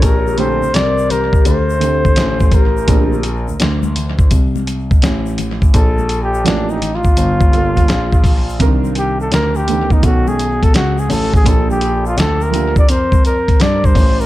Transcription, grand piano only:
0.02 A#1
0.62 C2
0.74 C2
1.45 D2
2.17 A1
2.88 A#1
3.48 D2
3.60 D2
4.31 C2
5.03 A1
5.74 A#1
6.46 A1
7.05 G1
7.17 G1
7.88 A#1
8.60 C2
9.32 D2
9.90 B1
10.03 B1
10.74 C#2
11.09 A1
11.46 A#1
12.17 D2
12.76 F2
12.89 F2
13.60 G2
13.95 A1

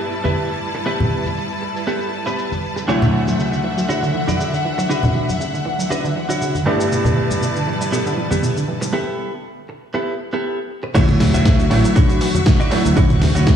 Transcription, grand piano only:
Already playing: G2 A3 B3 D4 E4
2.87 D2 F#3 A3 E4
6.66 G2 A3 B3 D4 E4
10.94 F#3 A3 E4 C#5
11.70 F#3 A3 E4 C#5
12.71 F#3 A3 E4

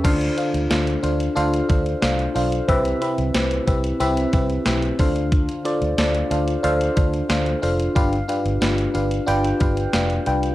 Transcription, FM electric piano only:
0.04 D3 D4 F4 A4 C5 F5
0.37 D4 F4 A4 C5 F5
0.70 D4 F4 A4 C5 F5
1.03 D4 F4 A4 C5 F5
1.36 D4 F4 A4 C5 F5
1.69 D4 F4 A4 C5 F5
2.02 D4 F4 A4 C5 F5
2.35 D4 F4 A4 C5 F5
2.68 C3 C4 E4 G4 B4 E5
3.01 C4 E4 G4 B4 E5
3.34 C4 E4 G4 B4 E5
3.67 C4 E4 G4 B4 E5
4.00 C4 E4 G4 B4 E5
4.33 C4 E4 G4 B4 E5
4.66 C4 E4 G4 B4 E5
4.99 D3 D4 F4 A4 C5 F5
5.65 D4 F4 A4 C5 D5
5.98 D4 F4 A4 C5 D5
6.31 D4 F4 A4 C5 F5
6.63 D4 F4 A4 C5 F5
6.96 D4 F4 A4 C5 F5
7.29 D4 F4 A4 C5 F5
7.62 D4 F4 A4 C5 F5
7.95 G2 D4 F4 G4 B4 F5
8.28 D4 F4 G4 B4 F5
8.61 D4 F4 G4 B4 F5
8.94 D4 F4 G4 B4 F5
9.26 D4 F4 G4 B4 G5
9.60 D4 F4 G4 B4 F5
9.93 D4 F4 G4 B4 F5
10.26 D4 F4 G4 B4 G5

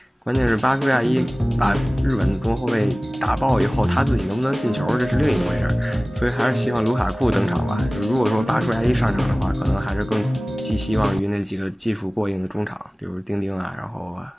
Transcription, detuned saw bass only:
0.35 C2
1.28 G1
1.40 G1
1.74 G1
1.98 C2
2.21 C2
3.73 A#1
3.84 F2
4.07 A#1
5.00 F1
5.12 F1
5.46 F1
5.69 A#1
5.93 A#1
7.56 D#2
7.79 C2
8.72 G1
8.84 G1
9.19 G1
9.42 C2
9.65 C2
11.17 A#1

